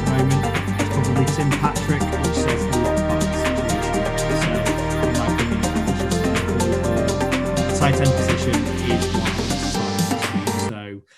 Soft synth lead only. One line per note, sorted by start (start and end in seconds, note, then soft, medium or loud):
2.25 2.69 A#4 medium
2.73 3.71 D#5 loud
3.70 3.95 F5 loud
3.94 4.42 D#5 loud
4.42 5.59 D#5 medium
6.12 6.37 A4 medium
6.36 6.62 A#4 medium
6.60 6.86 C5 loud
6.84 7.80 D5 loud
7.81 8.74 C5 loud